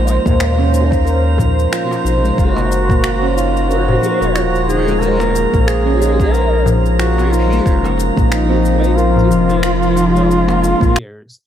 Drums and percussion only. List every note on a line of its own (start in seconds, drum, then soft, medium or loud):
0.07 darbuka ka soft
0.07 cabasa medium
0.26 kick loud
0.26 darbuka dum medium
0.26 cabasa soft
0.40 finger snap medium
0.40 cabasa soft
0.58 darbuka ka medium
0.58 darbuka tek soft
0.74 cabasa medium
0.91 kick medium
0.91 darbuka tek soft
0.91 cabasa soft
1.07 cabasa soft
1.38 kick medium
1.38 darbuka dum medium
1.38 cabasa medium
1.59 cabasa soft
1.73 finger snap medium
1.73 cabasa soft
1.91 darbuka ka medium
1.91 cabasa soft
2.06 cabasa medium
2.25 cabasa soft
2.38 kick loud
2.38 cabasa soft
2.56 darbuka ka medium
2.56 darbuka tek medium
2.56 cabasa soft
2.71 darbuka ka soft
2.71 cabasa medium
2.89 kick loud
2.89 darbuka dum medium
2.89 cabasa soft
3.04 finger snap medium
3.04 cabasa soft
3.23 darbuka ka soft
3.38 cabasa medium
3.57 cabasa soft
3.71 cabasa soft
3.88 darbuka dum medium
4.03 cabasa medium
4.21 darbuka ka soft
4.21 darbuka tek soft
4.21 cabasa soft
4.36 finger snap medium
4.36 cabasa soft
4.55 cabasa soft
4.69 darbuka ka soft
4.69 cabasa medium
4.88 cabasa soft
5.02 cabasa soft
5.19 finger snap soft
5.19 darbuka ka medium
5.19 darbuka tek medium
5.19 cabasa soft
5.35 darbuka ka soft
5.35 cabasa medium
5.54 kick loud
5.54 darbuka dum medium
5.54 cabasa soft
5.68 finger snap medium
5.68 cabasa soft
5.87 darbuka ka soft
5.87 darbuka tek soft
6.02 cabasa medium
6.20 kick loud
6.20 darbuka tek soft
6.20 cabasa soft
6.34 cabasa soft
6.66 darbuka dum medium
6.66 cabasa medium
6.86 cabasa soft
6.99 finger snap medium
6.99 cabasa soft
7.18 darbuka ka medium
7.18 cabasa soft
7.33 cabasa medium
7.52 cabasa soft
7.66 kick loud
7.66 cabasa soft
7.84 darbuka ka medium
7.84 darbuka tek medium
7.84 cabasa soft
7.98 darbuka ka medium
7.98 cabasa medium
8.17 kick medium
8.17 darbuka dum medium
8.17 cabasa soft
8.32 finger snap medium
8.32 cabasa soft
8.50 darbuka ka medium
8.65 cabasa medium
8.84 cabasa soft
8.98 cabasa soft
9.16 darbuka dum medium
9.31 cabasa medium
9.49 darbuka ka medium
9.49 darbuka tek soft
9.49 cabasa soft
9.63 finger snap loud
9.63 cabasa soft
9.83 cabasa soft
9.96 darbuka ka medium
9.96 cabasa medium
10.16 cabasa soft
10.31 cabasa soft
10.48 finger snap soft
10.48 darbuka ka medium
10.48 darbuka tek medium
10.48 cabasa soft
10.62 darbuka ka soft
10.62 cabasa medium
10.81 kick medium
10.81 darbuka dum medium
10.81 cabasa soft